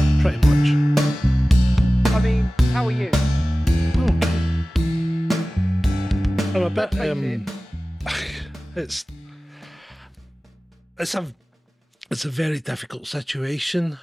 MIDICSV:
0, 0, Header, 1, 3, 480
1, 0, Start_track
1, 0, Tempo, 541516
1, 1339, Time_signature, 4, 2, 24, 8
1, 11810, End_track
2, 0, Start_track
2, 0, Title_t, "Fingered electric bass"
2, 0, Program_c, 0, 33
2, 0, Note_on_c, 0, 38, 92
2, 242, Note_off_c, 0, 38, 0
2, 379, Note_on_c, 0, 50, 98
2, 961, Note_off_c, 0, 50, 0
2, 1096, Note_on_c, 0, 36, 91
2, 1292, Note_off_c, 0, 36, 0
2, 1338, Note_on_c, 0, 35, 98
2, 1532, Note_off_c, 0, 35, 0
2, 1572, Note_on_c, 0, 35, 87
2, 2157, Note_off_c, 0, 35, 0
2, 2295, Note_on_c, 0, 47, 89
2, 2685, Note_off_c, 0, 47, 0
2, 2775, Note_on_c, 0, 37, 77
2, 2993, Note_off_c, 0, 37, 0
2, 3005, Note_on_c, 0, 39, 79
2, 3227, Note_off_c, 0, 39, 0
2, 3252, Note_on_c, 0, 40, 94
2, 3449, Note_off_c, 0, 40, 0
2, 3495, Note_on_c, 0, 40, 86
2, 4079, Note_off_c, 0, 40, 0
2, 4216, Note_on_c, 0, 52, 91
2, 4799, Note_off_c, 0, 52, 0
2, 4933, Note_on_c, 0, 42, 89
2, 5129, Note_off_c, 0, 42, 0
2, 5175, Note_on_c, 0, 43, 93
2, 5371, Note_off_c, 0, 43, 0
2, 5417, Note_on_c, 0, 43, 89
2, 6000, Note_off_c, 0, 43, 0
2, 6133, Note_on_c, 0, 55, 95
2, 6718, Note_off_c, 0, 55, 0
2, 6850, Note_on_c, 0, 40, 90
2, 7048, Note_off_c, 0, 40, 0
2, 7095, Note_on_c, 0, 38, 97
2, 7291, Note_off_c, 0, 38, 0
2, 7335, Note_on_c, 0, 38, 89
2, 7919, Note_off_c, 0, 38, 0
2, 8054, Note_on_c, 0, 50, 97
2, 8639, Note_off_c, 0, 50, 0
2, 8775, Note_on_c, 0, 36, 90
2, 8971, Note_off_c, 0, 36, 0
2, 9017, Note_on_c, 0, 35, 100
2, 9213, Note_off_c, 0, 35, 0
2, 9251, Note_on_c, 0, 35, 91
2, 9838, Note_off_c, 0, 35, 0
2, 9978, Note_on_c, 0, 47, 97
2, 10563, Note_off_c, 0, 47, 0
2, 10706, Note_on_c, 0, 35, 87
2, 10899, Note_off_c, 0, 35, 0
2, 11810, End_track
3, 0, Start_track
3, 0, Title_t, "Drums"
3, 377, Note_on_c, 9, 49, 60
3, 380, Note_on_c, 9, 36, 111
3, 466, Note_off_c, 9, 49, 0
3, 469, Note_off_c, 9, 36, 0
3, 857, Note_on_c, 9, 49, 59
3, 859, Note_on_c, 9, 38, 114
3, 945, Note_off_c, 9, 49, 0
3, 948, Note_off_c, 9, 38, 0
3, 1338, Note_on_c, 9, 36, 111
3, 1338, Note_on_c, 9, 49, 55
3, 1426, Note_off_c, 9, 49, 0
3, 1427, Note_off_c, 9, 36, 0
3, 1578, Note_on_c, 9, 36, 77
3, 1666, Note_off_c, 9, 36, 0
3, 1817, Note_on_c, 9, 49, 61
3, 1819, Note_on_c, 9, 38, 103
3, 1905, Note_off_c, 9, 49, 0
3, 1908, Note_off_c, 9, 38, 0
3, 2295, Note_on_c, 9, 49, 64
3, 2296, Note_on_c, 9, 36, 105
3, 2384, Note_off_c, 9, 36, 0
3, 2384, Note_off_c, 9, 49, 0
3, 2773, Note_on_c, 9, 49, 67
3, 2776, Note_on_c, 9, 38, 111
3, 2862, Note_off_c, 9, 49, 0
3, 2865, Note_off_c, 9, 38, 0
3, 3250, Note_on_c, 9, 49, 63
3, 3255, Note_on_c, 9, 36, 102
3, 3338, Note_off_c, 9, 49, 0
3, 3344, Note_off_c, 9, 36, 0
3, 3496, Note_on_c, 9, 36, 79
3, 3585, Note_off_c, 9, 36, 0
3, 3617, Note_on_c, 9, 36, 76
3, 3706, Note_off_c, 9, 36, 0
3, 3738, Note_on_c, 9, 49, 61
3, 3741, Note_on_c, 9, 38, 109
3, 3827, Note_off_c, 9, 49, 0
3, 3830, Note_off_c, 9, 38, 0
3, 4218, Note_on_c, 9, 36, 116
3, 4222, Note_on_c, 9, 49, 60
3, 4307, Note_off_c, 9, 36, 0
3, 4310, Note_off_c, 9, 49, 0
3, 4698, Note_on_c, 9, 49, 61
3, 4701, Note_on_c, 9, 38, 111
3, 4787, Note_off_c, 9, 49, 0
3, 4789, Note_off_c, 9, 38, 0
3, 5175, Note_on_c, 9, 49, 57
3, 5176, Note_on_c, 9, 36, 101
3, 5264, Note_off_c, 9, 49, 0
3, 5265, Note_off_c, 9, 36, 0
3, 5417, Note_on_c, 9, 36, 81
3, 5505, Note_off_c, 9, 36, 0
3, 5537, Note_on_c, 9, 36, 74
3, 5625, Note_off_c, 9, 36, 0
3, 5657, Note_on_c, 9, 49, 57
3, 5659, Note_on_c, 9, 38, 111
3, 5745, Note_off_c, 9, 49, 0
3, 5748, Note_off_c, 9, 38, 0
3, 6135, Note_on_c, 9, 36, 114
3, 6135, Note_on_c, 9, 49, 64
3, 6223, Note_off_c, 9, 49, 0
3, 6224, Note_off_c, 9, 36, 0
3, 6621, Note_on_c, 9, 49, 63
3, 6624, Note_on_c, 9, 38, 117
3, 6710, Note_off_c, 9, 49, 0
3, 6712, Note_off_c, 9, 38, 0
3, 7094, Note_on_c, 9, 49, 63
3, 7096, Note_on_c, 9, 36, 101
3, 7183, Note_off_c, 9, 49, 0
3, 7185, Note_off_c, 9, 36, 0
3, 7336, Note_on_c, 9, 36, 85
3, 7425, Note_off_c, 9, 36, 0
3, 7456, Note_on_c, 9, 36, 77
3, 7545, Note_off_c, 9, 36, 0
3, 7572, Note_on_c, 9, 49, 62
3, 7574, Note_on_c, 9, 38, 107
3, 7660, Note_off_c, 9, 49, 0
3, 7663, Note_off_c, 9, 38, 0
3, 8049, Note_on_c, 9, 49, 67
3, 8055, Note_on_c, 9, 36, 108
3, 8137, Note_off_c, 9, 49, 0
3, 8143, Note_off_c, 9, 36, 0
3, 8528, Note_on_c, 9, 49, 61
3, 8531, Note_on_c, 9, 38, 115
3, 8617, Note_off_c, 9, 49, 0
3, 8619, Note_off_c, 9, 38, 0
3, 9018, Note_on_c, 9, 36, 105
3, 9019, Note_on_c, 9, 38, 59
3, 9107, Note_off_c, 9, 36, 0
3, 9107, Note_off_c, 9, 38, 0
3, 9257, Note_on_c, 9, 38, 73
3, 9346, Note_off_c, 9, 38, 0
3, 9499, Note_on_c, 9, 38, 73
3, 9588, Note_off_c, 9, 38, 0
3, 9740, Note_on_c, 9, 38, 83
3, 9829, Note_off_c, 9, 38, 0
3, 9982, Note_on_c, 9, 38, 82
3, 9983, Note_on_c, 9, 36, 109
3, 10071, Note_off_c, 9, 36, 0
3, 10071, Note_off_c, 9, 38, 0
3, 10107, Note_on_c, 9, 38, 78
3, 10196, Note_off_c, 9, 38, 0
3, 10229, Note_on_c, 9, 38, 92
3, 10317, Note_off_c, 9, 38, 0
3, 10351, Note_on_c, 9, 38, 85
3, 10439, Note_off_c, 9, 38, 0
3, 10471, Note_on_c, 9, 38, 101
3, 10560, Note_off_c, 9, 38, 0
3, 10592, Note_on_c, 9, 38, 93
3, 10681, Note_off_c, 9, 38, 0
3, 10710, Note_on_c, 9, 38, 109
3, 10799, Note_off_c, 9, 38, 0
3, 10827, Note_on_c, 9, 38, 89
3, 10915, Note_off_c, 9, 38, 0
3, 11810, End_track
0, 0, End_of_file